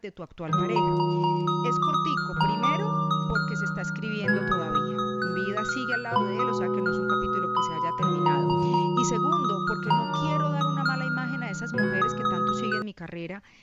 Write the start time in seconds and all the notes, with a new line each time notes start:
0.48 D#3
0.53 F#3 D#6
0.58 F4
0.76 A#5
1.00 A#5
1.24 A#5
1.47 D#6
1.82 D6
1.94 D#6
2.17 F6
2.36 D#3
2.40 F#3 A#5
2.45 D4
2.63 D6
3.11 D#6
3.35 F6
4.23 B2
4.28 G#3 G#6
4.33 F#4
4.51 D#6
4.75 D#6
4.98 D#6
5.22 F#6
5.57 D#6
5.69 F6
5.92 F#6
6.11 B2
6.16 G#3 B5
6.20 F#4
6.39 D#6
6.86 F6
7.09 D#6
7.56 B5
7.98 D#3
8.03 F#3 D#6
8.08 F4
8.26 A#5
8.50 A#5
8.74 A#5
8.97 D#6
9.32 D6
9.44 D#6
9.67 F6
9.86 D#3
9.90 F#3 A#5
9.95 D4
10.14 D6
10.61 D#6
10.85 F6
11.73 B2
11.78 G#3 G#6
11.83 F#4
12.02 D#6
12.25 D#6
12.48 D#6
12.72 F#6